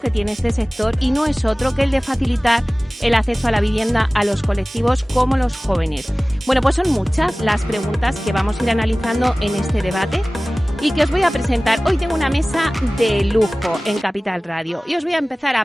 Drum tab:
HH |xxoxxxoxxxoxxxox|xxoxxxoxxxoxxxox|xxoxxxoxxxoxxxox|xxoxxxoxxxoxxxox|
CP |----------------|----------------|----------------|----------------|
SD |----------------|----------------|----------------|----------------|
BD |o---o---o---o---|o---o---o---o---|o---o---o---o---|o---o---o---o---|

HH |xxoxxxoxxxoxxxox|xxoxxxoxxxoxxxox|xxoxxxoxxxoxxxox|xxoxxxoxxxoxxxox|
CP |----x-------x---|----x-------xx--|----x-------x---|----x-------x---|
SD |--r-----r-----r-|--r------r-r--r-|--r-----r-----r-|--r------r-r-o-o|
BD |o---o---o---o---|o---o---o---o---|o---o---o---o---|o---o---o-------|